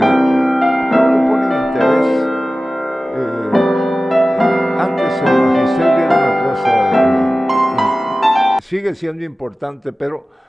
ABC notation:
X:1
M:6/8
L:1/16
Q:3/8=70
K:C
V:1 name="Upright piano"
g4 f2 e4 d2 | c12 | d4 e2 f4 d2 | c2 d2 e2 f4 g2 |
e4 c'2 b3 a g2 |]
V:2 name="Upright piano"
[C,,E,CG]6 [C,,E,CG]6 | [C,,E,CA]12 | [F,,G,B,G]6 [F,,G,B,G]6 | [E,,G,CG]6 [D,,G,B,G]6 |
[E,,G,CG]12 |]